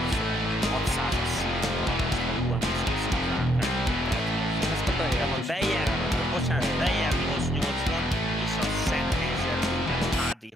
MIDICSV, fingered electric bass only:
0, 0, Header, 1, 3, 480
1, 0, Start_track
1, 0, Tempo, 500000
1, 118, Time_signature, 4, 2, 24, 8
1, 9912, End_track
2, 0, Start_track
2, 0, Title_t, "Fingered electric bass"
2, 0, Program_c, 0, 33
2, 0, Note_on_c, 0, 28, 99
2, 103, Note_off_c, 0, 28, 0
2, 123, Note_on_c, 0, 33, 92
2, 566, Note_off_c, 0, 33, 0
2, 611, Note_on_c, 0, 32, 99
2, 827, Note_off_c, 0, 32, 0
2, 841, Note_on_c, 0, 29, 88
2, 1061, Note_off_c, 0, 29, 0
2, 1079, Note_on_c, 0, 28, 83
2, 1300, Note_off_c, 0, 28, 0
2, 1322, Note_on_c, 0, 29, 91
2, 1764, Note_off_c, 0, 29, 0
2, 1798, Note_on_c, 0, 28, 91
2, 2019, Note_off_c, 0, 28, 0
2, 2038, Note_on_c, 0, 28, 96
2, 2259, Note_off_c, 0, 28, 0
2, 2281, Note_on_c, 0, 28, 72
2, 2501, Note_off_c, 0, 28, 0
2, 2522, Note_on_c, 0, 29, 93
2, 2741, Note_off_c, 0, 29, 0
2, 2756, Note_on_c, 0, 32, 93
2, 2977, Note_off_c, 0, 32, 0
2, 2996, Note_on_c, 0, 29, 91
2, 3217, Note_off_c, 0, 29, 0
2, 3230, Note_on_c, 0, 28, 81
2, 3454, Note_off_c, 0, 28, 0
2, 3476, Note_on_c, 0, 36, 97
2, 3697, Note_off_c, 0, 36, 0
2, 3716, Note_on_c, 0, 28, 87
2, 3937, Note_off_c, 0, 28, 0
2, 3954, Note_on_c, 0, 33, 110
2, 4399, Note_off_c, 0, 33, 0
2, 4435, Note_on_c, 0, 32, 97
2, 4656, Note_off_c, 0, 32, 0
2, 4677, Note_on_c, 0, 28, 91
2, 4897, Note_off_c, 0, 28, 0
2, 4919, Note_on_c, 0, 29, 96
2, 5138, Note_off_c, 0, 29, 0
2, 5392, Note_on_c, 0, 32, 91
2, 5615, Note_off_c, 0, 32, 0
2, 5640, Note_on_c, 0, 28, 102
2, 5859, Note_off_c, 0, 28, 0
2, 5874, Note_on_c, 0, 28, 101
2, 6096, Note_off_c, 0, 28, 0
2, 6116, Note_on_c, 0, 28, 77
2, 6337, Note_off_c, 0, 28, 0
2, 6351, Note_on_c, 0, 29, 96
2, 6575, Note_off_c, 0, 29, 0
2, 6595, Note_on_c, 0, 32, 100
2, 6817, Note_off_c, 0, 32, 0
2, 6831, Note_on_c, 0, 29, 104
2, 7055, Note_off_c, 0, 29, 0
2, 7072, Note_on_c, 0, 28, 84
2, 7296, Note_off_c, 0, 28, 0
2, 7310, Note_on_c, 0, 36, 103
2, 7535, Note_off_c, 0, 36, 0
2, 7557, Note_on_c, 0, 28, 97
2, 7778, Note_off_c, 0, 28, 0
2, 7793, Note_on_c, 0, 33, 106
2, 8240, Note_off_c, 0, 33, 0
2, 8273, Note_on_c, 0, 32, 99
2, 8497, Note_off_c, 0, 32, 0
2, 8515, Note_on_c, 0, 29, 91
2, 8738, Note_off_c, 0, 29, 0
2, 8754, Note_on_c, 0, 28, 87
2, 8978, Note_off_c, 0, 28, 0
2, 9007, Note_on_c, 0, 29, 93
2, 9448, Note_off_c, 0, 29, 0
2, 9489, Note_on_c, 0, 28, 102
2, 9706, Note_off_c, 0, 28, 0
2, 9722, Note_on_c, 0, 28, 89
2, 9912, Note_off_c, 0, 28, 0
2, 9912, End_track
3, 0, Start_track
3, 0, Title_t, "Muted fingered electric bass strokes"
3, 5160, Note_on_c, 9, 29, 45
3, 5256, Note_off_c, 9, 29, 0
3, 9912, End_track
0, 0, End_of_file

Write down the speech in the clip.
azt hiszem az a 600-as széria, most ha jól emlékszek, azt hiszem az AKG, vagy lehet, hogy az... Én ezt a Bayer nem, a Bayer, bocsánat, Bayer. Bayer 880, és a Sennheiserből meg a HD